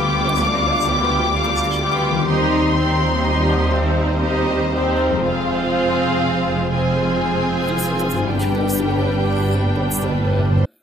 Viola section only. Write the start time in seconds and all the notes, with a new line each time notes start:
Already playing: B3 F4
0.41 G3 D4
0.88 B3 F4
1.35 G3 D4
1.82 B3 F4
2.27 D#4 G4
2.76 C4 D#4
3.24 D#4 G4
3.71 C4 D#4
4.21 D#4 G4
4.74 C4 D#4
5.26 C4 F4
6.73 C4 F4
8.29 G3 D4